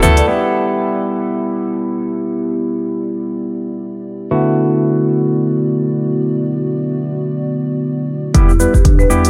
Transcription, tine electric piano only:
0.03 0.25 A3 loud
0.03 0.25 B3 medium
0.03 0.25 E4 medium
0.03 0.25 A4 loud
0.28 4.29 G3 medium
0.28 4.29 B3 medium
0.28 4.29 E4 medium
0.28 4.29 G4 medium
4.31 8.32 D3 medium
4.31 8.32 A3 medium
4.31 8.32 B3 medium
4.31 8.32 E4 medium
4.31 8.32 F#4 medium
8.34 8.51 G3 medium
8.34 8.51 B3 medium
8.34 8.51 E4 medium
8.34 8.51 G4 loud
8.60 8.76 G3 medium
8.60 8.76 B3 medium
8.60 8.76 E4 medium
8.60 8.76 B4 medium
9.10 9.30 G3 medium
9.10 9.30 B3 medium
9.10 9.30 E4 medium
9.10 9.30 G4 loud

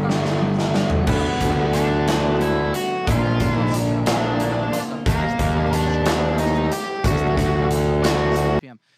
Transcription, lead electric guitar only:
1.09 1.71 B3 medium
1.09 1.74 B4 medium
1.74 2.38 D4 medium
1.74 2.37 D5 medium
2.41 2.72 E4 medium
2.41 2.75 E5 medium
2.75 3.06 F#4 medium
2.75 3.09 F#5 medium
3.10 3.71 F4 medium
3.10 3.53 F5 medium
3.53 3.71 E5 medium
4.08 4.78 D4 medium
4.08 4.80 D5 medium
5.08 5.69 A#3 medium
5.08 5.76 A#4 medium
5.74 6.35 D4 medium
5.74 6.35 D5 medium
6.39 6.70 D#4 medium
6.39 6.73 D#5 medium
6.72 7.03 G4 medium
6.72 7.04 G5 medium
7.05 7.67 F#4 medium
7.05 7.67 F#5 medium
8.04 8.59 F#4 medium
8.04 8.59 F#5 loud

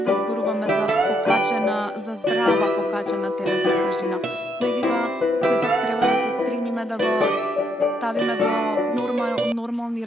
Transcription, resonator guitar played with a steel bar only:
0.69 0.85 G4 medium
0.69 0.86 E5 medium
0.88 1.24 A4 medium
0.88 1.28 F#5 loud
1.28 2.20 B4 medium
1.28 2.28 G5 loud
2.27 2.45 F#4 medium
2.27 2.45 D5 medium
2.48 3.40 G4 medium
2.48 2.67 D#5 medium
2.67 3.48 E5 medium
3.46 3.64 F#4 medium
3.46 3.66 D5 medium
3.68 4.21 E4 medium
3.68 4.21 B4 medium
5.43 5.60 G4 medium
5.43 5.62 E5 loud
5.62 6.00 A4 medium
5.62 6.01 F#5 medium
6.02 6.96 B4 medium
6.02 7.02 G5 loud
6.99 7.20 F#4 medium
6.99 7.21 D5 medium
7.21 8.15 G4 medium
7.21 7.38 D#5 medium
7.38 8.21 E5 medium
8.19 8.39 F#4 medium
8.19 8.40 D5 medium
8.41 8.97 D4 medium
8.41 8.95 B4 medium

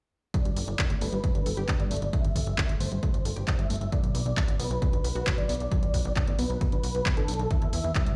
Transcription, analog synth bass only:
0.45 0.53 G1 medium
0.56 0.64 G1 loud
0.68 0.75 G1 medium
0.90 0.97 D1 medium
1.01 1.09 G1 medium
1.12 1.20 G1 medium
1.35 1.42 G1 medium
1.46 1.53 G1 medium
1.57 1.65 G1 medium
1.80 1.87 G1 medium
1.91 1.98 G1 medium
2.02 2.09 G1 medium
2.25 2.32 G1 medium
2.36 2.43 G1 loud
2.47 2.54 G1 medium
2.69 2.77 D1 medium
2.80 2.88 G1 medium
2.92 2.99 G1 medium
3.14 3.21 G1 medium
3.25 3.32 G1 medium
3.36 3.44 G1 medium
3.59 3.66 G1 medium
3.70 3.77 G1 medium
3.81 3.88 G1 medium
4.03 4.11 B1 medium
4.15 4.22 B1 loud
4.26 4.33 B1 medium
4.48 4.56 A1 medium
4.59 4.67 B1 medium
4.71 4.78 B1 medium
4.93 5.00 B1 medium
5.04 5.12 B1 medium
5.15 5.23 B1 medium
5.38 5.45 B1 medium
5.49 5.56 B1 loud
5.60 5.68 B1 medium
5.83 5.90 B1 medium
5.94 6.01 B1 medium
6.05 6.12 B1 medium
6.28 6.35 A1 medium
6.39 6.46 B1 medium
6.50 6.57 B1 medium
6.72 6.80 B1 medium
6.84 6.91 B1 medium
6.95 7.02 B1 medium
7.17 7.24 A1 medium
7.28 7.36 B1 medium
7.39 7.47 B1 medium
7.62 7.69 E2 medium
7.73 7.80 E2 loud
7.84 7.92 E2 medium
8.07 8.14 D2 medium

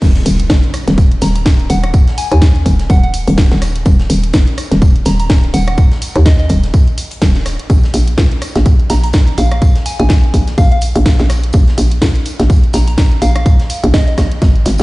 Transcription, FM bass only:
0.02 0.24 D#1 loud
0.26 0.48 D#1 loud
0.50 0.61 F#1 loud
0.88 1.20 D#1 loud
1.22 1.68 D#1 loud
1.70 2.05 D#1 loud
2.32 2.64 D#2 medium
2.66 2.88 D#1 loud
2.90 3.25 D#1 loud
3.28 3.49 D#1 loud
3.52 3.84 D#1 loud
3.86 4.08 D#1 loud
4.10 4.32 D#1 loud
4.34 4.45 F#1 medium
4.72 5.04 D#1 medium
5.06 5.52 D#1 loud
5.54 5.89 D#1 medium
6.16 6.48 D#2 loud
6.50 6.72 D#1 loud
7.22 7.57 D#1 loud
7.70 7.92 A#1 loud
7.94 8.16 A#1 loud
8.18 8.29 C#2 medium
8.56 8.88 A#1 loud
8.90 9.36 A#1 loud
9.38 9.73 A#1 loud
10.00 10.32 A#1 loud
10.34 10.56 A#1 loud
10.58 10.93 A#1 loud
10.96 11.17 A#1 loud
11.20 11.52 A#1 loud
11.54 11.76 A#1 loud
11.78 12.00 A#1 loud
12.02 12.13 C#2 medium
12.40 12.72 A#1 loud
12.74 13.20 A#1 loud
13.22 13.57 A#1 loud
13.84 14.16 A#1 loud
14.18 14.40 A#1 loud
14.42 14.64 G#1 loud
14.66 14.77 G#1 loud

